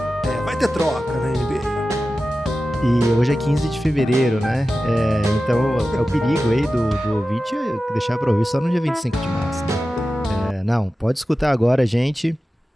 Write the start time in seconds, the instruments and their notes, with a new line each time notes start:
Already playing: fingered electric bass G1, trumpet D#5
0.23 fingered electric bass G#1, grand piano D#3 G#3 B3 D#4 G#4, trumpet C5, kick, closed hi-hat, tambourine
0.30 grand piano C4
0.51 fingered electric bass D#2, closed hi-hat
0.65 snare, closed hi-hat
0.78 clean electric guitar G#4 C5 D#5, trumpet A#4, snare, closed hi-hat, tambourine
1.07 fingered electric bass C2, grand piano D#3 G#3 C4 D#4 G#4, closed hi-hat
1.35 fingered electric bass D#2, trumpet G#4, kick, closed hi-hat, tambourine
1.62 fingered electric bass G#2, trumpet G#4, kick, snare, closed hi-hat
1.76 grand piano D#3 G#3 C4 D#4 G#4
1.90 fingered electric bass C#2, clean electric guitar G#4 C5 D#5, snare, closed hi-hat, tambourine
2.17 fingered electric bass D2, trumpet D#5, kick, closed hi-hat
2.31 closed hi-hat
2.45 fingered electric bass D#2, grand piano D#3 G3 A#3 D#4 G4, trumpet C5, kick, closed hi-hat, tambourine
2.74 fingered electric bass C#2, kick, closed hi-hat
3.01 clean electric guitar G4 A#4 D#5, trumpet A#4, snare, closed hi-hat, tambourine
3.28 fingered electric bass C2, grand piano D#3 G3 A#3 D#4 G4, closed hi-hat
3.57 fingered electric bass A#1, trumpet G4, kick, closed hi-hat, tambourine
3.85 fingered electric bass D#3, kick, closed hi-hat
3.98 grand piano D#3 G3 A#3 D#4 F#4
4.06 grand piano G4
4.12 clean electric guitar G4 A#4 D#5, snare, closed hi-hat, tambourine
4.41 fingered electric bass G1, trumpet G5, closed hi-hat
4.54 closed hi-hat
4.68 fingered electric bass G#1, grand piano D#3 G#3 C4 D#4 G#4, trumpet D#5, kick, closed hi-hat, tambourine
4.96 fingered electric bass D#2, closed hi-hat
5.10 closed hi-hat
5.23 clean electric guitar G#4 C5 D#5, trumpet C5, snare, closed hi-hat, tambourine
5.51 fingered electric bass C2, grand piano D#3 G#3 C4 D#4 G#4, closed hi-hat
5.79 fingered electric bass D#2, trumpet A#4, kick, closed hi-hat, tambourine
6.08 fingered electric bass G#2, trumpet A#4, kick, snare, closed hi-hat
6.21 grand piano D#3 G#3 C4 D#4 G#4
6.35 fingered electric bass C#2, clean electric guitar G#4 C5 D#5, snare, closed hi-hat, tambourine
6.63 fingered electric bass D2, trumpet D#5, kick, closed hi-hat
6.77 closed hi-hat
6.91 kick, crash
7.13 trumpet B4
7.21 trumpet C5
7.77 trumpet B4
8.87 trumpet E4
9.13 fingered electric bass A1, grand piano E3 A3 C#4 E4 A4, trumpet C#4, kick, crash, tambourine
9.41 fingered electric bass E2, ride
9.55 snare, ride
9.68 trumpet B3, clean electric guitar A4 C#5 E5, snare, ride, tambourine
9.96 fingered electric bass C#2, grand piano E3 A3 C#4 E4 A4, ride
10.25 fingered electric bass E2, trumpet A3, kick, ride, tambourine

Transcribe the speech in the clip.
é, vai ter troca na NBA. E hoje é 15 de fevereiro, né? É, então é o perigo aí do, do ouvinte deixar para ouvir só no dia 25 de março, né? É, não, pode escutar agora, gente.